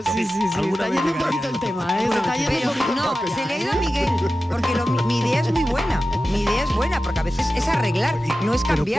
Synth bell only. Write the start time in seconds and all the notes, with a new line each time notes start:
0.06 A5
0.40 A#5
0.98 C6
1.32 A#5
1.89 A5
2.24 A#5
2.81 C6
3.15 A#5
3.73 A5
4.07 A#5
4.64 C6
4.98 A#5
5.56 A5
5.90 A#5
6.47 C6
6.82 A#5
7.39 A5
7.73 A#5
8.31 C6
8.65 A#5